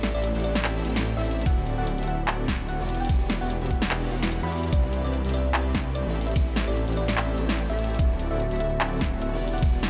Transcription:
Already playing: detuned saw bass A1, analog synth pad A3 C4 G4, supersaw synth C4 E4 G4 A4 E5
0.03 snare, closed hi-hat
0.14 detuned saw bass A1, supersaw synth C4 E4 G4 A4 E5, synth pluck D5
0.24 closed hi-hat
0.35 detuned saw bass A1, supersaw synth C4 E4 G4 A4 F#5, closed hi-hat
0.40 closed hi-hat
0.44 synth pluck D5, closed hi-hat
0.55 snare
0.64 detuned saw bass A1, supersaw synth C4 E4 G4 A4 E5, clap, closed hi-hat
0.85 detuned saw bass A1, supersaw synth C4 E4 G4 A4 G5, closed hi-hat
0.96 snare
1.05 closed hi-hat
1.17 detuned saw bass A1, supersaw synth C4 E4 G4 A4 E5, synth pluck E5
1.26 closed hi-hat
1.31 closed hi-hat
1.37 closed hi-hat
1.41 closed hi-hat
1.46 detuned saw bass D1, analog synth pad D3 E4 F#4, supersaw synth C4 E4 F#4 A4 D5, synth pluck F#5, kick, closed hi-hat, ride
1.66 closed hi-hat
1.78 detuned saw bass D1, supersaw synth C4 E4 F#4 A4 D5, synth pluck F#5
1.87 closed hi-hat
1.98 detuned saw bass D1, supersaw synth C4 E4 F#4 A4 E5, closed hi-hat
2.03 closed hi-hat
2.07 synth pluck F#5, closed hi-hat
2.28 detuned saw bass D1, supersaw synth C4 E4 F#4 A4 D5, clap, closed hi-hat
2.48 detuned saw bass D1, supersaw synth C4 E4 F#4 A4 F#5, kick, snare, closed hi-hat
2.69 synth pluck F#5, closed hi-hat
2.80 detuned saw bass E1, supersaw synth B3 E4 F#4 G4 D5
2.89 analog synth pad E3 D4 G4, closed hi-hat
2.95 closed hi-hat
3.00 synth pluck G5, closed hi-hat
3.05 closed hi-hat
3.09 detuned saw bass E1, supersaw synth B3 F#4 G4, kick, closed hi-hat, ride
3.30 snare, closed hi-hat
3.41 detuned saw bass E1, supersaw synth B3 E4 F#4 G4 D5, synth pluck F#5
3.50 closed hi-hat
3.61 detuned saw bass E1, supersaw synth B3 E4 F#4 G4 E5, closed hi-hat
3.66 closed hi-hat
3.71 synth pluck F#5, kick, closed hi-hat
3.82 snare
3.91 detuned saw bass E1, supersaw synth B3 E4 F#4 G4 D5, clap, closed hi-hat
4.11 detuned saw bass E1, supersaw synth B3 E4 F#4 G4 F#5, closed hi-hat
4.23 snare
4.32 closed hi-hat
4.43 detuned saw bass E2, supersaw synth B3 E4 F#4 G4 D5, synth pluck B5
4.52 closed hi-hat
4.58 closed hi-hat
4.63 closed hi-hat
4.68 closed hi-hat
4.72 detuned saw bass C2, analog synth pad C3 B3 E4, supersaw synth C4 E4 G4 B4 D5, synth pluck D5, kick, closed hi-hat, ride
4.93 closed hi-hat
5.04 detuned saw bass C2, supersaw synth C4 E4 G4 B4 D5, synth pluck D5
5.13 closed hi-hat
5.25 detuned saw bass C2, supersaw synth C4 E4 G4 B4 E5, closed hi-hat
5.29 closed hi-hat
5.34 synth pluck D5, closed hi-hat
5.54 detuned saw bass C2, supersaw synth C4 E4 G4 B4 D5, clap, closed hi-hat
5.75 detuned saw bass C2, supersaw synth C4 G4 G5, kick, snare, closed hi-hat
5.95 synth pluck D5, closed hi-hat
6.06 detuned saw bass A1, supersaw synth C4 E4 G4 A4 E5
6.15 analog synth pad A3 C4 G4, closed hi-hat
6.21 closed hi-hat
6.27 synth pluck E5, closed hi-hat
6.31 closed hi-hat
6.36 detuned saw bass A1, supersaw synth C4 E4 G4 A4 E5, kick, closed hi-hat, ride
6.56 snare, closed hi-hat
6.68 detuned saw bass A1, supersaw synth C4 E4 G4 A4 E5, synth pluck D5
6.77 closed hi-hat
6.88 detuned saw bass A1, supersaw synth C4 E4 G4 A4 F#5, closed hi-hat
6.92 closed hi-hat
6.97 synth pluck D5, closed hi-hat
7.08 snare
7.17 detuned saw bass A1, supersaw synth C4 E4 G4 A4 E5, clap, closed hi-hat
7.38 detuned saw bass A1, supersaw synth C4 E4 G4 A4 G5, closed hi-hat
7.49 snare
7.58 closed hi-hat
7.70 detuned saw bass A1, supersaw synth C4 E4 G4 A4 E5, synth pluck E5
7.79 closed hi-hat
7.84 closed hi-hat
7.90 closed hi-hat
7.95 closed hi-hat
7.99 detuned saw bass D1, analog synth pad D3 E4 F#4, supersaw synth C4 E4 A4 D5, synth pluck E5, kick, closed hi-hat, ride
8.19 closed hi-hat
8.31 detuned saw bass D1, supersaw synth C4 E4 F#4 A4 D5, synth pluck E5
8.40 closed hi-hat
8.51 detuned saw bass D1, supersaw synth C4 E4 F#4 A4 E5, closed hi-hat
8.56 closed hi-hat
8.60 synth pluck E5, closed hi-hat
8.81 detuned saw bass D1, supersaw synth C4 E4 F#4 A4 D5, clap, closed hi-hat
9.01 detuned saw bass D1, kick, snare, closed hi-hat
9.22 synth pluck E5, closed hi-hat
9.33 detuned saw bass E1, supersaw synth B3 E4 F#4 G4 D5
9.42 analog synth pad E3 D4 G4, closed hi-hat
9.48 closed hi-hat
9.53 synth pluck F#5, closed hi-hat
9.58 closed hi-hat
9.62 detuned saw bass E1, supersaw synth B3 D5, kick, closed hi-hat, ride
9.83 snare, closed hi-hat

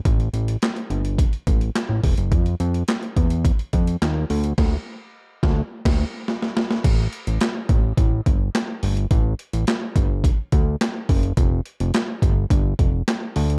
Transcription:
0.05 analog synth bass A1, kick, closed hi-hat
0.20 closed hi-hat
0.34 analog synth bass A1, closed hi-hat
0.48 closed hi-hat
0.62 snare, clap, closed hi-hat
0.76 closed hi-hat
0.90 analog synth bass G1, closed hi-hat
1.05 closed hi-hat
1.18 kick, closed hi-hat
1.33 closed hi-hat
1.47 analog synth bass A1, kick, closed hi-hat
1.61 closed hi-hat
1.75 snare, clap, closed hi-hat
1.89 analog synth bass A1
2.04 analog synth bass E1, kick, open hi-hat
2.18 analog synth bass F#1, closed hi-hat
2.32 analog synth bass F2, kick, closed hi-hat
2.46 closed hi-hat
2.60 analog synth bass F2, closed hi-hat
2.74 closed hi-hat
2.88 snare, clap, closed hi-hat
3.03 closed hi-hat
3.16 analog synth bass E2, kick, closed hi-hat
3.30 closed hi-hat
3.45 kick, closed hi-hat
3.59 closed hi-hat
3.73 analog synth bass F2, kick, closed hi-hat
3.87 closed hi-hat
4.02 analog synth bass D#2, snare, clap, closed hi-hat
4.30 analog synth bass D2, open hi-hat
4.44 closed hi-hat
4.58 analog synth bass D2, kick, snare, crash
5.43 analog synth bass D2, kick, snare
5.85 analog synth bass D2, kick, snare, crash
6.28 snare
6.42 snare
6.57 snare
6.71 snare
6.84 analog synth bass A1, kick, closed hi-hat, crash
7.13 closed hi-hat
7.27 analog synth bass A1, closed hi-hat
7.41 snare, clap, closed hi-hat
7.69 analog synth bass A1, kick, closed hi-hat
7.97 analog synth bass A1, kick, closed hi-hat
8.26 analog synth bass G1, kick, closed hi-hat
8.55 snare, clap, closed hi-hat
8.83 analog synth bass G1, open hi-hat
8.97 closed hi-hat
9.11 analog synth bass A1, kick, closed hi-hat
9.39 closed hi-hat
9.53 analog synth bass A1, closed hi-hat
9.67 snare, clap, closed hi-hat
9.96 analog synth bass G1, kick, closed hi-hat
10.24 kick, closed hi-hat
10.52 analog synth bass D2, kick, closed hi-hat
10.81 snare, clap, closed hi-hat
11.09 analog synth bass F#1, kick, open hi-hat
11.23 closed hi-hat
11.37 analog synth bass F1, kick, closed hi-hat
11.66 closed hi-hat
11.80 analog synth bass F1, closed hi-hat
11.94 snare, clap, closed hi-hat
12.22 analog synth bass G1, kick, closed hi-hat
12.50 analog synth bass G1, kick, closed hi-hat
12.79 analog synth bass F1, kick, closed hi-hat
13.08 snare, clap, closed hi-hat
13.36 analog synth bass D2, open hi-hat
13.50 closed hi-hat

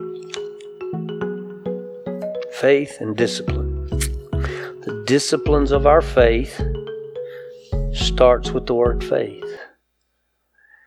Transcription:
0.36 marimba G#4
0.81 marimba F#4
0.93 synth pluck E3 A3 F#4
1.09 marimba G#4
1.21 synth pluck F#3 B3 G#4, marimba G#4
1.66 synth pluck F#3 B3 G#4, marimba B4
2.06 synth pluck F#3 B3 G#4, marimba C#5
2.22 marimba D#5
2.35 marimba B4
2.63 marimba C#5
3.19 synth pluck F#3 B3 G#4, marimba B4
3.48 808-style bass C#2, synth pluck C#3 B3 E4, marimba F#4
3.92 808-style bass B1, synth pluck C#3 B3 E4, marimba G#4
4.32 808-style bass C#2, synth pluck C#3 B3 E4, marimba G#4
4.48 marimba F#4
4.89 marimba G#4
5.33 marimba F#4
5.46 808-style bass G#1, synth pluck C#3 B3 E4
5.62 marimba G#4
5.74 808-style bass A1, synth pluck C#3 A3 G#4, marimba G#4
6.18 808-style bass G#1, synth pluck C#3 A3 G#4, marimba A4
6.59 808-style bass A1, synth pluck C#3 A3 G#4, marimba A4
6.75 marimba G#4
6.87 marimba A4
7.16 marimba B4
7.72 808-style bass E1, synth pluck C#3 A3 G#4, marimba C#5
8.00 808-style bass F#1, synth pluck E3 A3 F#4, marimba F#4
8.45 808-style bass E1, synth pluck E3 A3 F#4, marimba G#4
8.85 808-style bass F#1, synth pluck E3 A3 F#4, marimba G#4
9.01 marimba F#4
9.42 marimba G#4

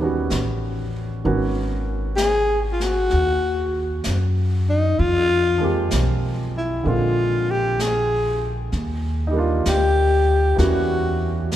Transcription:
Already playing: upright bass D#2
0.00 grand piano D#3 G3 B3 C#4 F#4
0.30 upright bass A1, brush sweep, snare, hi-hat pedal
1.24 upright bass G#1, grand piano D#3 A#3 B3 C#4 F#4, brush sweep
2.16 alto saxophone G#4, brush sweep, snare, hi-hat pedal
2.72 alto saxophone F4
2.80 alto saxophone F#4, snare
3.10 upright bass D#2, brush sweep, snare
4.04 upright bass F#2, brush sweep, snare, hi-hat pedal
4.70 alto saxophone D#4
4.97 upright bass F2, alto saxophone F4, brush sweep
5.58 grand piano F3 G#3 A#3
5.62 grand piano C4 G4
5.91 upright bass B1, brush sweep, snare, hi-hat pedal
6.58 alto saxophone E4
6.83 upright bass A#1, grand piano D3 G#3 A#3 C4, brush sweep
6.87 grand piano F4, alto saxophone F4
7.51 alto saxophone G4
7.79 alto saxophone G#4, brush sweep, snare, hi-hat pedal
8.72 upright bass D#2, brush sweep, snare
9.27 grand piano G3 D#4
9.33 grand piano A#3 D4
9.38 grand piano F4
9.65 upright bass D2, alto saxophone G4, brush sweep, snare, hi-hat pedal
10.56 upright bass E2, grand piano E3 G3 A#3 C#4, alto saxophone F#4, brush sweep, snare
10.60 grand piano F#4
11.51 brush sweep, snare, hi-hat pedal

